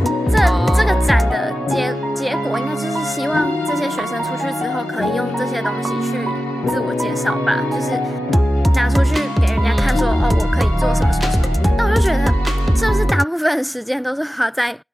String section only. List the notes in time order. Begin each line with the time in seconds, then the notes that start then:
Already playing: C#3
0.06 B3 D#4
1.71 C#3 G#3 F5
3.37 D#3 F#3
5.02 C#3 A#3 F#4
6.68 B3 D#4
8.33 G#3 F5
9.99 D#3 F#3
11.64 C#3 A#3 F#4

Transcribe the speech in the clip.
这这个展的结结果，应该就是希望这些学生出去之后可以用这些东西去自我介绍吧，就是拿出去给人家看，说哦，我可以做什么什么什么。但我就觉得，是不是大部分的时间都是花在？